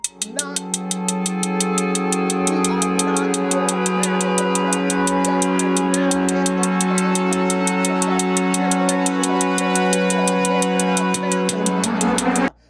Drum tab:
HH |xxxxxxxx|xxxxxxxx|xxxxxxxx|xxxxxxxx|
BD |--------|--------|--------|--------|

HH |xxxxxxxx|xxxxxxxx|xxxxxxxx|xxxxxxxx|
BD |--------|--------|--------|--------|

HH |xxxxxxxx|
BD |o-o-o-o-|